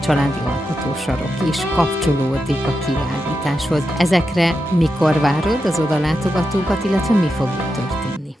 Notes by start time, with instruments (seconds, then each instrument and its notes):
Already playing: upright bass C2
0.01 saxophone section B3 D4, accordion G4
0.16 clean electric guitar E4 G4 C5, bombo rim, high conga, short guiro
0.33 short guiro
0.46 upright bass G2, saxophone section C4 E4, clean electric guitar E4 G4 C5, accordion C5, bombo low, bombo rim, high conga, long guiro
0.63 saxophone section A3 C4, accordion G4
0.78 upright bass E2, clean electric guitar E4 G4 C5, bombo rim, high conga, short guiro
0.94 saxophone section B3 D4, accordion B4, short guiro
1.09 upright bass C2, saxophone section C4 E4, accordion C5, bombo low, high conga, long guiro
1.24 low conga
1.40 clean electric guitar E4 G4 C5, bombo rim, high conga, short guiro
1.57 saxophone section E4 G4, accordion E5, short guiro
1.71 upright bass G2, clean electric guitar E4 G4 C5, bombo low, high conga, long guiro
2.02 upright bass E2, clean electric guitar E4 G4 C5, bombo low, bombo rim, high conga, low conga, short guiro
2.19 short guiro
2.34 upright bass C2, saxophone section C4 E4, accordion C5, bombo low, high conga, long guiro
2.49 saxophone section E4 G4, accordion E5
2.64 clean electric guitar E4 G4 C5, bombo rim, high conga, short guiro
2.81 saxophone section C4 E4, accordion C5, short guiro
2.95 upright bass G2, saxophone section G3 D4, clean electric guitar E4 G4 C5, accordion G4, bombo low, bombo rim, high conga, long guiro
3.10 saxophone section A3 C4, accordion G4
3.25 upright bass E2, clean electric guitar E4 G4 C5, bombo rim, high conga, short guiro
3.42 saxophone section B3 D4, accordion B4, short guiro
3.57 upright bass C2, saxophone section C4 E4, accordion C5, bombo low, high conga, long guiro
3.74 low conga
3.88 clean electric guitar E4 G4 C5, bombo rim, high conga, short guiro
4.04 short guiro
4.19 upright bass G2, clean electric guitar E4 G4 C5, bombo low, bombo rim, high conga, long guiro
4.50 upright bass E2, clean electric guitar E4 G4 C5, bombo low, bombo rim, high conga, low conga, short guiro
4.66 short guiro
4.81 upright bass C2, saxophone section G3 C4, accordion G4, bombo low, high conga, long guiro
4.98 saxophone section B3 D4, accordion G4
5.12 clean electric guitar E4 G4 C5, bombo rim, high conga, short guiro
5.28 short guiro
5.43 upright bass G2, saxophone section C4 E4, clean electric guitar E4 G4 C5, accordion C5, bombo low, bombo rim, high conga, long guiro
5.58 saxophone section A3 C4, accordion G4
5.73 upright bass E2, clean electric guitar E4 G4 C5, bombo rim, high conga, short guiro
5.89 saxophone section B3 D4, accordion B4, short guiro
6.05 upright bass C2, saxophone section G3 C4, accordion G4, bombo low, high conga, long guiro
6.20 saxophone section B3 D4, accordion G4, low conga
6.35 clean electric guitar E4 G4 D5, bombo rim, high conga, short guiro
6.51 short guiro
6.66 upright bass G2, saxophone section C4 E4, clean electric guitar E4 G4 C5, accordion C5, bombo low, bombo rim, high conga, long guiro
6.82 saxophone section A3 C4, accordion G4
6.97 upright bass E2, clean electric guitar E4 G4 C5, bombo low, bombo rim, high conga, low conga, short guiro
7.13 saxophone section C4 E4, accordion C5, short guiro
7.28 upright bass C2, saxophone section G3 C4, accordion G4, bombo low, high conga, long guiro
7.45 saxophone section B3 D4, accordion G4
7.59 clean electric guitar E4 G4 C5, bombo rim, high conga, short guiro
7.75 short guiro
7.90 upright bass G2, saxophone section C4 E4, clean electric guitar E4 G4 C5, accordion C5, bombo low, high conga, long guiro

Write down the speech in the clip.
családi alkotósarok is kapcsolódik a kiállításhoz. Ezekre mikor várod az odalátogatókat, illetve mi fog itt történni?